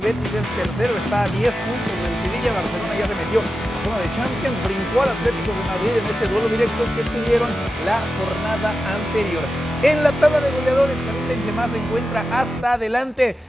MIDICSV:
0, 0, Header, 1, 4, 480
1, 0, Start_track
1, 0, Tempo, 401606
1, 1735, Time_signature, 4, 2, 24, 8
1, 15866, End_track
2, 0, Start_track
2, 0, Title_t, "Distorted electric guitar"
2, 0, Program_c, 0, 30
2, 69, Note_on_c, 0, 40, 83
2, 73, Note_on_c, 0, 47, 89
2, 280, Note_off_c, 0, 40, 0
2, 285, Note_off_c, 0, 47, 0
2, 294, Note_on_c, 0, 40, 76
2, 300, Note_on_c, 0, 47, 79
2, 507, Note_off_c, 0, 40, 0
2, 517, Note_off_c, 0, 47, 0
2, 521, Note_on_c, 0, 40, 90
2, 532, Note_on_c, 0, 47, 101
2, 542, Note_on_c, 0, 52, 107
2, 756, Note_off_c, 0, 40, 0
2, 762, Note_off_c, 0, 47, 0
2, 767, Note_off_c, 0, 52, 0
2, 781, Note_on_c, 0, 40, 77
2, 781, Note_on_c, 0, 47, 84
2, 993, Note_off_c, 0, 40, 0
2, 996, Note_off_c, 0, 47, 0
2, 1008, Note_on_c, 0, 40, 94
2, 1013, Note_on_c, 0, 47, 92
2, 1020, Note_on_c, 0, 52, 99
2, 1238, Note_off_c, 0, 40, 0
2, 1240, Note_off_c, 0, 47, 0
2, 1244, Note_off_c, 0, 52, 0
2, 1256, Note_on_c, 0, 40, 73
2, 1260, Note_on_c, 0, 47, 85
2, 1471, Note_off_c, 0, 40, 0
2, 1474, Note_off_c, 0, 47, 0
2, 1500, Note_on_c, 0, 40, 72
2, 1502, Note_on_c, 0, 47, 87
2, 1711, Note_off_c, 0, 47, 0
2, 1713, Note_off_c, 0, 40, 0
2, 1716, Note_on_c, 0, 45, 91
2, 1738, Note_on_c, 0, 52, 96
2, 1759, Note_on_c, 0, 57, 100
2, 3620, Note_off_c, 0, 45, 0
2, 3639, Note_on_c, 0, 40, 89
2, 3642, Note_off_c, 0, 57, 0
2, 3660, Note_on_c, 0, 47, 97
2, 3675, Note_off_c, 0, 52, 0
2, 3679, Note_on_c, 0, 52, 104
2, 5538, Note_off_c, 0, 47, 0
2, 5542, Note_off_c, 0, 40, 0
2, 5543, Note_on_c, 0, 45, 96
2, 5551, Note_off_c, 0, 52, 0
2, 5565, Note_on_c, 0, 52, 99
2, 5586, Note_on_c, 0, 57, 102
2, 7217, Note_off_c, 0, 45, 0
2, 7228, Note_off_c, 0, 52, 0
2, 7229, Note_on_c, 0, 50, 89
2, 7238, Note_off_c, 0, 57, 0
2, 7256, Note_on_c, 0, 57, 99
2, 7274, Note_on_c, 0, 62, 102
2, 9144, Note_off_c, 0, 50, 0
2, 9154, Note_on_c, 0, 40, 97
2, 9158, Note_off_c, 0, 57, 0
2, 9167, Note_off_c, 0, 62, 0
2, 9180, Note_on_c, 0, 47, 101
2, 9197, Note_on_c, 0, 52, 99
2, 15017, Note_off_c, 0, 40, 0
2, 15043, Note_off_c, 0, 47, 0
2, 15060, Note_off_c, 0, 52, 0
2, 15866, End_track
3, 0, Start_track
3, 0, Title_t, "Picked electric bass"
3, 0, Program_c, 1, 34
3, 56, Note_on_c, 1, 28, 88
3, 267, Note_off_c, 1, 28, 0
3, 298, Note_on_c, 1, 35, 93
3, 507, Note_off_c, 1, 35, 0
3, 533, Note_on_c, 1, 28, 84
3, 743, Note_off_c, 1, 28, 0
3, 770, Note_on_c, 1, 28, 96
3, 981, Note_off_c, 1, 28, 0
3, 1011, Note_on_c, 1, 28, 93
3, 1221, Note_off_c, 1, 28, 0
3, 1256, Note_on_c, 1, 28, 100
3, 1463, Note_off_c, 1, 28, 0
3, 1488, Note_on_c, 1, 32, 90
3, 1698, Note_off_c, 1, 32, 0
3, 1733, Note_on_c, 1, 33, 97
3, 1959, Note_off_c, 1, 33, 0
3, 1972, Note_on_c, 1, 33, 81
3, 2197, Note_off_c, 1, 33, 0
3, 2218, Note_on_c, 1, 33, 95
3, 2665, Note_off_c, 1, 33, 0
3, 2693, Note_on_c, 1, 33, 92
3, 2916, Note_off_c, 1, 33, 0
3, 2930, Note_on_c, 1, 33, 88
3, 3154, Note_off_c, 1, 33, 0
3, 3162, Note_on_c, 1, 33, 92
3, 3649, Note_on_c, 1, 28, 95
3, 3667, Note_off_c, 1, 33, 0
3, 3872, Note_off_c, 1, 28, 0
3, 3886, Note_on_c, 1, 28, 83
3, 4110, Note_off_c, 1, 28, 0
3, 4116, Note_on_c, 1, 28, 97
3, 4345, Note_off_c, 1, 28, 0
3, 4358, Note_on_c, 1, 28, 91
3, 4585, Note_off_c, 1, 28, 0
3, 4604, Note_on_c, 1, 28, 89
3, 4828, Note_off_c, 1, 28, 0
3, 4843, Note_on_c, 1, 28, 92
3, 5067, Note_off_c, 1, 28, 0
3, 5079, Note_on_c, 1, 32, 98
3, 5305, Note_off_c, 1, 32, 0
3, 5320, Note_on_c, 1, 28, 84
3, 5559, Note_off_c, 1, 28, 0
3, 5559, Note_on_c, 1, 33, 93
3, 5785, Note_off_c, 1, 33, 0
3, 5799, Note_on_c, 1, 33, 84
3, 6022, Note_off_c, 1, 33, 0
3, 6029, Note_on_c, 1, 33, 98
3, 6486, Note_off_c, 1, 33, 0
3, 6521, Note_on_c, 1, 33, 90
3, 6746, Note_off_c, 1, 33, 0
3, 6757, Note_on_c, 1, 33, 91
3, 6984, Note_off_c, 1, 33, 0
3, 7000, Note_on_c, 1, 33, 97
3, 7226, Note_off_c, 1, 33, 0
3, 7238, Note_on_c, 1, 38, 87
3, 7465, Note_off_c, 1, 38, 0
3, 7485, Note_on_c, 1, 47, 93
3, 7709, Note_off_c, 1, 47, 0
3, 7716, Note_on_c, 1, 38, 78
3, 7944, Note_off_c, 1, 38, 0
3, 7955, Note_on_c, 1, 38, 92
3, 8184, Note_off_c, 1, 38, 0
3, 8204, Note_on_c, 1, 38, 88
3, 8430, Note_off_c, 1, 38, 0
3, 8442, Note_on_c, 1, 38, 94
3, 8669, Note_off_c, 1, 38, 0
3, 8691, Note_on_c, 1, 38, 86
3, 8914, Note_off_c, 1, 38, 0
3, 8935, Note_on_c, 1, 42, 91
3, 9156, Note_off_c, 1, 42, 0
3, 9168, Note_on_c, 1, 28, 84
3, 14984, Note_off_c, 1, 28, 0
3, 15866, End_track
4, 0, Start_track
4, 0, Title_t, "Drums"
4, 297, Note_on_c, 9, 46, 64
4, 306, Note_on_c, 9, 38, 111
4, 417, Note_off_c, 9, 46, 0
4, 425, Note_off_c, 9, 38, 0
4, 775, Note_on_c, 9, 36, 106
4, 780, Note_on_c, 9, 38, 64
4, 895, Note_off_c, 9, 36, 0
4, 899, Note_off_c, 9, 38, 0
4, 1263, Note_on_c, 9, 38, 97
4, 1382, Note_off_c, 9, 38, 0
4, 1507, Note_on_c, 9, 38, 94
4, 1626, Note_off_c, 9, 38, 0
4, 1735, Note_on_c, 9, 36, 114
4, 1739, Note_on_c, 9, 46, 55
4, 1855, Note_off_c, 9, 36, 0
4, 1858, Note_off_c, 9, 46, 0
4, 2218, Note_on_c, 9, 46, 56
4, 2226, Note_on_c, 9, 38, 108
4, 2337, Note_off_c, 9, 46, 0
4, 2346, Note_off_c, 9, 38, 0
4, 2454, Note_on_c, 9, 36, 91
4, 2573, Note_off_c, 9, 36, 0
4, 2691, Note_on_c, 9, 36, 107
4, 2691, Note_on_c, 9, 46, 58
4, 2810, Note_off_c, 9, 36, 0
4, 2811, Note_off_c, 9, 46, 0
4, 2929, Note_on_c, 9, 36, 83
4, 3049, Note_off_c, 9, 36, 0
4, 3168, Note_on_c, 9, 46, 57
4, 3176, Note_on_c, 9, 38, 110
4, 3287, Note_off_c, 9, 46, 0
4, 3296, Note_off_c, 9, 38, 0
4, 3647, Note_on_c, 9, 36, 113
4, 3649, Note_on_c, 9, 46, 59
4, 3766, Note_off_c, 9, 36, 0
4, 3768, Note_off_c, 9, 46, 0
4, 4118, Note_on_c, 9, 46, 60
4, 4126, Note_on_c, 9, 38, 113
4, 4237, Note_off_c, 9, 46, 0
4, 4246, Note_off_c, 9, 38, 0
4, 4359, Note_on_c, 9, 36, 83
4, 4479, Note_off_c, 9, 36, 0
4, 4598, Note_on_c, 9, 46, 58
4, 4599, Note_on_c, 9, 36, 108
4, 4718, Note_off_c, 9, 46, 0
4, 4719, Note_off_c, 9, 36, 0
4, 4839, Note_on_c, 9, 36, 86
4, 4959, Note_off_c, 9, 36, 0
4, 5075, Note_on_c, 9, 46, 57
4, 5083, Note_on_c, 9, 38, 106
4, 5194, Note_off_c, 9, 46, 0
4, 5202, Note_off_c, 9, 38, 0
4, 5550, Note_on_c, 9, 46, 54
4, 5556, Note_on_c, 9, 36, 114
4, 5670, Note_off_c, 9, 46, 0
4, 5675, Note_off_c, 9, 36, 0
4, 6032, Note_on_c, 9, 46, 53
4, 6040, Note_on_c, 9, 38, 108
4, 6151, Note_off_c, 9, 46, 0
4, 6160, Note_off_c, 9, 38, 0
4, 6276, Note_on_c, 9, 36, 84
4, 6396, Note_off_c, 9, 36, 0
4, 6515, Note_on_c, 9, 46, 53
4, 6517, Note_on_c, 9, 36, 109
4, 6635, Note_off_c, 9, 46, 0
4, 6637, Note_off_c, 9, 36, 0
4, 6759, Note_on_c, 9, 36, 85
4, 6879, Note_off_c, 9, 36, 0
4, 6999, Note_on_c, 9, 46, 53
4, 7007, Note_on_c, 9, 38, 109
4, 7118, Note_off_c, 9, 46, 0
4, 7127, Note_off_c, 9, 38, 0
4, 7476, Note_on_c, 9, 46, 60
4, 7480, Note_on_c, 9, 36, 105
4, 7596, Note_off_c, 9, 46, 0
4, 7600, Note_off_c, 9, 36, 0
4, 7960, Note_on_c, 9, 46, 57
4, 7968, Note_on_c, 9, 38, 105
4, 8079, Note_off_c, 9, 46, 0
4, 8087, Note_off_c, 9, 38, 0
4, 8202, Note_on_c, 9, 36, 81
4, 8322, Note_off_c, 9, 36, 0
4, 8442, Note_on_c, 9, 46, 56
4, 8444, Note_on_c, 9, 36, 108
4, 8561, Note_off_c, 9, 46, 0
4, 8564, Note_off_c, 9, 36, 0
4, 8687, Note_on_c, 9, 36, 82
4, 8806, Note_off_c, 9, 36, 0
4, 8940, Note_on_c, 9, 38, 55
4, 9059, Note_off_c, 9, 38, 0
4, 9169, Note_on_c, 9, 36, 105
4, 9170, Note_on_c, 9, 49, 86
4, 9288, Note_off_c, 9, 36, 0
4, 9290, Note_off_c, 9, 49, 0
4, 15866, End_track
0, 0, End_of_file